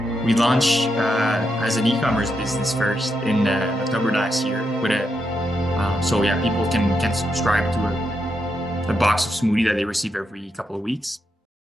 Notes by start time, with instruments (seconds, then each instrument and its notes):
Already playing: double bass section A#1, cello section A#2
0.06 viola section C#4, violin section F5
0.10 violin section A#4
0.73 cello section A#2
1.38 viola section C#4, violin section A#4 F5
2.08 double bass section C2, cello section C3, viola section C4, violin section A#4 E5
2.79 viola section C4, violin section A#4 E5
3.54 cello section C3
4.33 viola section C4, violin section A#4 E5
5.13 double bass section F1, cello section F2, viola section C4, violin section F5
5.18 violin section A4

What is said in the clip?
we launched uh, as an e-commerce business first in, uh, in October last year with a uh, so yeah, people can can subscribe to a a box of smoothie that they receive every couple of weeks.